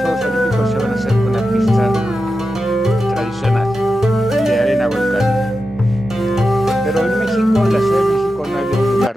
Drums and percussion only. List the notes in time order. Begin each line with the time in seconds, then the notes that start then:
0.22 darbuka tek
0.51 darbuka dum
1.10 darbuka dum
1.68 darbuka dum
2.27 darbuka tek
2.57 darbuka tek
2.86 darbuka dum
3.44 darbuka dum
4.02 darbuka dum
4.62 darbuka tek
4.92 darbuka tek
5.20 darbuka dum
5.79 darbuka dum
6.38 darbuka dum
6.98 darbuka tek
7.13 darbuka ka
7.27 darbuka tek
7.56 darbuka dum
7.85 darbuka ka
8.00 darbuka ka
8.15 darbuka tek
8.30 darbuka ka
8.44 darbuka tek
8.59 darbuka ka
8.72 darbuka dum